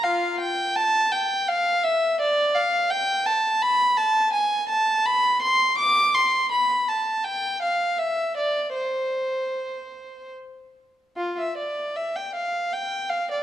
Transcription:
\new Staff \with { instrumentName = "Violin" } { \time 3/4 \key f \major \tempo 4 = 82 <f' f''>8 g''8 a''8 g''8 f''8 e''8 | \key c \major d''8 f''8 g''8 a''8 b''8 a''8 | aes''8 a''8 b''8 c'''8 d'''8 c'''8 | b''8 a''8 g''8 f''8 e''8 d''8 |
c''2 r4 | \key g \dorian f'16 e''16 d''8 e''16 g''16 f''8 g''8 f''16 d''16 | }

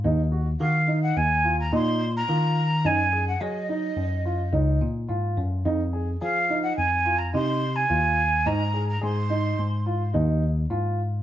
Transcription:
<<
  \new Staff \with { instrumentName = "Flute" } { \time 5/4 \key f \phrygian \tempo 4 = 107 r4 f''8. ges''16 aes''8. bes''16 c'''8. bes''4~ bes''16 | aes''8. ges''16 ees''2 r2 | r4 f''8. ges''16 aes''8. bes''16 c'''8. aes''4~ aes''16 | bes''8. bes''16 c'''2 r2 | }
  \new Staff \with { instrumentName = "Grand piano" } { \time 5/4 \key f \phrygian ees'8 ges'8 ges'8 ees'4 f'8 ees'4 f'4 | ees'8 aes'8 aes'8 ees'4 f'8 ees'4 f'4 | ees'8 aes'8 aes'8 ees'4 f'8 ees'4 f'4 | ees'8 aes'8 aes'8 ees'4 f'8 ees'4 f'4 | }
  \new Staff \with { instrumentName = "Tine electric piano" } { \clef bass \time 5/4 \key f \phrygian ees,4 ees4 ees,4 bes,4 ees4 | ges,4 ges4 ges,4 des,8 bes,8 aes,8 ges,8 | f,4 f4 f,4 c4 ees,4 | aes,4 aes,4 aes,4 ees,4 aes,4 | }
>>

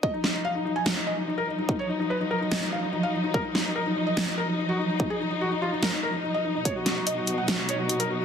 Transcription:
<<
  \new Staff \with { instrumentName = "Felt piano" } { \time 4/4 \key ees \minor \tempo 4 = 145 ees''16 ees'16 ees'16 ees'16 f''16 ees'16 ees'16 aes''16 ees'16 ees'16 ees''16 ees'16 ees'16 bes'16 ees'16 ees'16 | ees'16 des''16 ees'16 ees'16 ces''16 ees'16 bes'16 ees'16 ees''16 ees'16 f''16 ees'16 ees'16 f''16 ees'16 ees'16 | bes'16 ees'16 ees'16 ees'16 bes'16 ees'16 ees'16 ees''16 ees'16 ees'16 bes'16 ees'16 ees'16 ges'16 ees'16 ees'16 | ees'16 aes'16 ees'16 ees'16 ges'16 ees'16 f'16 ees'16 bes'16 ees'16 bes'16 ees'16 ees'16 ees''16 ees'16 ees'16 |
des''16 fis'16 fis'16 fis'16 dis''16 fis'16 fis'16 fis''16 fis'16 fis'16 des''16 fis'16 fis'16 bes'16 fis'16 fis'16 | }
  \new Staff \with { instrumentName = "String section" } { \clef bass \time 4/4 \key ees \minor << { ees'1~ | ees'1~ | ees'1~ | ees'1~ |
ees'1 | } \\ { <f ges>1~ | <f ges>1~ | <f ges>1~ | <f ges>1 |
<b, fis>1 | } >> }
  \new DrumStaff \with { instrumentName = "Drums" } \drummode { \time 4/4 bd8 sn8 r4 sn4 r4 | bd4 r4 sn4 r4 | bd8 sn8 r4 sn4 r4 | bd4 r4 sn4 r4 |
<hh bd>8 <hh sn>8 hh8 hh8 <hh sn>8 hh8 hh16 hh8. | }
>>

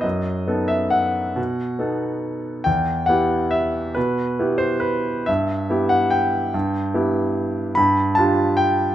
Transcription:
\new Staff \with { instrumentName = "Grand piano" } { \time 3/4 \key e \minor \tempo 4 = 141 << { dis''4. e''8 fis''4~ | fis''2. | g''4 fis''4 e''4 | b'4. c''8 b'4 |
e''4. fis''8 g''4~ | g''2. | b''4 a''4 g''4 | } \\ { fis,4 <b dis' a'>2 | b,4 <b dis' a'>2 | e,4 <b e' g'>2 | b,4 <b e' g'>2 |
g,4 <b e' g'>2 | g,4 <b e' g'>2 | g,4 <d' f' g'>2 | } >> }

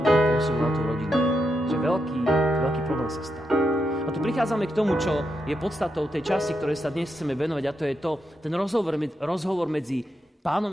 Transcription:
<<
  \new Staff \with { instrumentName = "Grand piano" } { \time 4/4 \key gis \minor \tempo 4 = 44 << { <gis' b' dis''>4 cis''4 <g' ais' dis''>4 <dis' g' ais'>4 | b'1 | } \\ { r1 | r4 <gis' b' dis''>2. | } >> }
  \new Staff \with { instrumentName = "Grand piano" } { \clef bass \time 4/4 \key gis \minor dis,8 dis8 b8 dis8 dis,8 dis8 cis'8 dis8 | <gis,, dis,>1 | }
>>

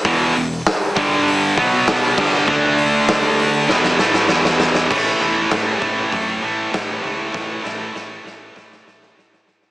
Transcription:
<<
  \new Staff \with { instrumentName = "Distorted electric guitar" } { \clef bass \time 4/4 \key a \major \tempo 4 = 99 <e, b, e>8 <e, b,>8 r8 <g, d g>4 <b, fis b>4 <g, d g>8 | <d a d'>2 <e, b, e>8 <a, e a>8 <e, b, e>4 | <a, e a>8 <a, e a>8 <a, e a>8 <a, e a>8 <a, e a>8 <a, e a>8 <a, e a>8 <a, e a>8 | <a, e a>8 <a, e a>8 <a, e a>8 <a, e a>8 <a, e a>8 <a, e a>8 <a, e a>8 <a, e a>8 | }
  \new Staff \with { instrumentName = "Distorted electric guitar" } { \clef bass \time 4/4 \key a \major <e, b, e>8 <e, b,>8 r8 <g, d g>4 <b, fis b>4 <g, d g>8 | <d a d'>2 <e, b, e>8 <a, e a>8 <e, b, e>4 | <a, e a>8 <a, e a>8 <a, e a>8 <a, e a>8 <a, e a>8 <a, e a>8 <a, e a>8 <a, e a>8 | <a, e a>8 <a, e a>8 <a, e a>8 <a, e a>8 <a, e a>8 <a, e a>8 <a, e a>8 <a, e a>8 | }
  \new Staff \with { instrumentName = "Fingered electric bass" } { \clef bass \time 4/4 \key a \major e,,8 e,,8 r8 g,,4 b,,4 g,,8 | d,2 e,,8 a,,8 e,,4 | a,,8 e,,8 a,,8 a,,8 fis,8 a,,8 a,,8 cis,8 | a,,8 a,,8 a,,8 a,,8 a,,8 a,,8 a,,8 a,,8 | }
  \new DrumStaff \with { instrumentName = "Drums" } \drummode { \time 4/4 <hho bd>8 hho8 <hho sn>8 <hho bd>8 hho8 <hho bd>8 sn8 <cymc bd>16 sn16 | bd8 hho8 <hho sn>8 hho8 sn16 sn16 sn16 sn16 sn16 sn16 sn16 sn16 | <cymc bd>4 <hho sn>8 bd8 <hho bd>4 <hho sn>4 | <bd sn>8 sn8 sn8 sn8 <bd sn>16 sn16 sn16 sn16 sn16 sn16 sn16 sn16 | }
>>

